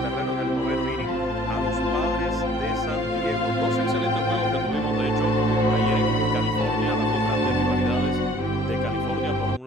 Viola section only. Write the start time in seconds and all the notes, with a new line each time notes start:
Already playing: C4 E4
1.04 C4 F4
2.93 C4 F4
4.74 A3 D4
6.56 A3 D4
7.47 B3
8.42 C4 E4